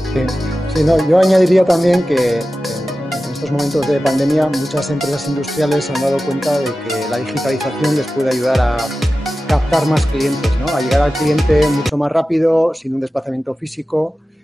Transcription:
Already playing: G#1 D#3 G#3 B3 F#4 F#5
0.04 G#2 G#3 D#4 F#4 G#4 B4, tambourine, swell
0.17 D#4
0.28 F#4, cross-stick, tambourine
0.40 D#4, tambourine
0.51 F4, tambourine
0.64 D#4
0.75 D#4, cross-stick, tambourine
0.87 D#4, tambourine
0.99 C#3 F3 G#3 B3 C#4 F4 G#4 B4 C#5, closed hi-hat, tambourine, riser
1.11 C#4
1.23 C#4 D#5, open hi-hat, tambourine
1.35 F4, closed hi-hat, tambourine
1.46 C#4, closed hi-hat, tambourine
1.58 C#4
1.70 F#4 F5, open hi-hat, tambourine
1.81 C#4, closed hi-hat, tambourine
1.93 C#3 G#3 C#4 F4 B4 G#5, closed hi-hat, tambourine
2.06 C#4
2.17 D#4 B5, cross-stick, open hi-hat, tambourine
2.29 C#4, closed hi-hat, tambourine
2.41 F4, closed hi-hat, tambourine
2.53 C#4, closed hi-hat
2.64 C#4, cross-stick, open hi-hat, tambourine
2.76 C#4, closed hi-hat, tambourine
2.88 C#3 G#3 C#4 F4 B4 D#5, closed hi-hat, tambourine
3.00 C#4
3.12 C#4 F5, open hi-hat, tambourine
3.23 A#4, closed hi-hat, tambourine
3.35 C#4, closed hi-hat, tambourine
3.47 C#4
3.59 A#4 F#5, open hi-hat, tambourine
3.71 C#4, closed hi-hat, tambourine
3.83 C#3 G#3 C#4 F4 G#4 B4 G#5, closed hi-hat, tambourine
3.95 C#4
4.06 F#4 B5, cross-stick, open hi-hat, tambourine
4.18 C#4, closed hi-hat, tambourine
4.30 G#4, closed hi-hat, tambourine
4.42 C#4, closed hi-hat
4.53 C#4, cross-stick, open hi-hat, tambourine
4.65 C#4, closed hi-hat, tambourine
4.77 F#3 C#4 F4 A#4 D#5, closed hi-hat, tambourine
4.89 C#4
5.01 C#4 F5, open hi-hat, tambourine
5.13 G#4, closed hi-hat, tambourine
5.24 C#4, closed hi-hat, tambourine
5.36 C#4
5.47 G#4 F#5, open hi-hat, tambourine
5.60 C#4, closed hi-hat, tambourine
5.71 F#3 C#4 F4 F#4 A#4 G#5, closed hi-hat, tambourine
5.84 C#4
5.95 F4 A#5, cross-stick, open hi-hat, tambourine
6.07 C#4, closed hi-hat, tambourine
6.19 F#4, closed hi-hat, tambourine
6.31 C#4, closed hi-hat
6.42 C#4, cross-stick, open hi-hat, tambourine
6.54 C#4, closed hi-hat, tambourine
6.66 G#2 G#3 D#4 F#4 B4 D#5, closed hi-hat, tambourine
6.78 D#4
6.90 D#4 F5, open hi-hat, tambourine
7.02 A#4, closed hi-hat, tambourine
7.13 D#4, closed hi-hat, tambourine
7.25 D#4
7.37 A#4 F#5, open hi-hat, tambourine
7.49 D#4, closed hi-hat, tambourine
7.60 G#2 G#3 D#4 F#4 G#4 B4 G#5, closed hi-hat, tambourine
7.72 D#4
7.84 G#2 G#3 D#4 F#4 B4 B5, cross-stick, open hi-hat, tambourine
7.96 G#2 G#3 D#4 F#4 B4, closed hi-hat, tambourine
8.08 F4, closed hi-hat, tambourine
8.20 D#4, closed hi-hat
8.31 D#4, cross-stick, open hi-hat, tambourine
8.43 D#4, closed hi-hat, tambourine
8.55 C#3 G#3 C#4 F4 G#4 B4 D#5, kick, snare, closed hi-hat, tambourine
8.67 C#4
8.79 C#4 F5, open hi-hat, tambourine
8.91 F4, closed hi-hat, tambourine
9.02 C#4, kick, snare, closed hi-hat, tambourine
9.14 C#4
9.26 F#4 F#5, open hi-hat, tambourine
9.37 C#4, closed hi-hat, tambourine
9.49 C#3 G#3 C#4 F4 B4 G#5, kick, snare, closed hi-hat, tambourine
9.61 C#4
9.73 D#4 B5, open hi-hat, tambourine
9.84 C#4, closed hi-hat, tambourine
9.97 F4, kick, snare, closed hi-hat, tambourine
10.09 C#4, closed hi-hat
10.20 C#4, open hi-hat, tambourine
10.32 C#4, closed hi-hat, tambourine
10.43 G#3 C#4 F4 B4 D#5, kick, snare, closed hi-hat, tambourine
10.56 C#4
10.67 C#4 F5, open hi-hat, tambourine
10.80 A#4, closed hi-hat, tambourine
10.91 C#4, kick, snare, closed hi-hat
11.03 C#4
11.15 A#4 F#5, open hi-hat, tambourine
11.27 C#4, closed hi-hat, tambourine
11.38 C#3 G#3 C#4 F4 G#4 B4 G#5, kick, snare, closed hi-hat, tambourine
11.50 C#4, kick
11.62 F#4 B5, open hi-hat, tambourine
11.74 C#4, closed hi-hat, tambourine
11.86 G#4, kick, snare, closed hi-hat, tambourine

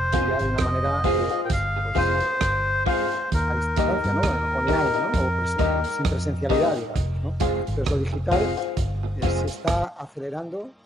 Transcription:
Already playing: F1 C5
0.12 G#3 C4 F4 G#4 C5 F5, kick, closed hi-hat
0.39 G#1, closed hi-hat
0.58 F1 D#5, kick, cross-stick, closed hi-hat
0.85 muted clean electric guitar stroke
1.04 G#3 C4 F4 G#4 C5 F5, kick, open hi-hat
1.29 F4 G#4 C5 F5, closed hi-hat
1.45 G5
1.50 G1 F5, kick, closed hi-hat
1.76 muted clean electric guitar stroke
1.95 F1 G#3 C4 F4 G#4 C5 F5, kick, open hi-hat
2.20 closed hi-hat
2.41 G1, kick, cross-stick, closed hi-hat
2.86 G#3 C4 F4 G#4 C5 F5, kick, open hi-hat
3.12 muted clean electric guitar stroke, closed hi-hat
3.32 D#2 A#4, kick, closed hi-hat
3.76 G3 A#3 D#4 G4 A#4 D#5, kick, closed hi-hat
4.04 G2, closed hi-hat
4.23 D#2, kick, cross-stick, closed hi-hat
4.67 G3 A#3 D#4 G4 A#4 D#5, kick, open hi-hat
4.93 D#4 G4 A#4 D#5, closed hi-hat
5.14 F2, kick, closed hi-hat
5.58 D#2 G3 A#3 D#4 G4 A#4 D#5, kick, closed hi-hat
5.84 closed hi-hat
6.05 F2, kick, cross-stick, closed hi-hat
6.49 G3 A#3 D#4 G4 A#4 D#5, kick, open hi-hat
6.75 closed hi-hat
6.96 F1, kick, closed hi-hat
7.40 G#3 C4 F4 G#4 C5 F5, kick, closed hi-hat
7.67 G#1, closed hi-hat
7.86 F1, kick, cross-stick, closed hi-hat
8.13 muted clean electric guitar stroke
8.31 G#3 C4 F4 G#4 C5 F5, kick, open hi-hat
8.56 F4 G#4 C5 F5, closed hi-hat
8.77 G1, kick, closed hi-hat
9.03 muted clean electric guitar stroke
9.21 F1 G#3 C4 F4 G#4 C5 F5, kick, closed hi-hat
9.47 closed hi-hat
9.68 G1, kick, cross-stick, closed hi-hat

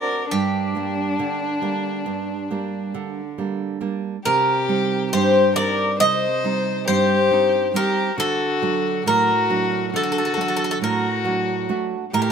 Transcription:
Already playing: C4 D4 F#4 A#4 D5
0.30 G2 D4 G4
0.75 G3 A#3 D4
1.19 D3
1.62 G3 A#3 D4
2.06 G2
2.51 G3 A#3 D4
2.94 D3
3.38 G3 A#3 D4
3.81 G3 A#3 D4
4.25 C3 G4 A#4
4.69 G3 C4 D#4
5.12 G2 G4 C5
5.56 G3 C4 D#4 A#4 D5
6.00 C3 C5 D#5
6.44 G3 C4 D#4
6.88 G2 G4 C5
7.31 G3 C4 D#4
7.74 G3 C4 D#4 G4 A#4
8.18 D3 F#4 A4
8.62 F#3 D4 F#4
9.06 A2 F#4 A#4
9.50 F#3 D4 F#4
9.94 D3 F#4 A4
10.03 A4
10.12 A4
10.18 A4
10.25 A4
10.34 F#3 D4 F#4 A4
10.41 A4
10.48 A4
10.57 A4
10.64 A4
10.71 A4
10.81 A2 F#4 A#4
11.24 F#3 D4 F#4
11.69 A3 D4 F#4
12.13 A2 G4 A#4
12.22 A#4

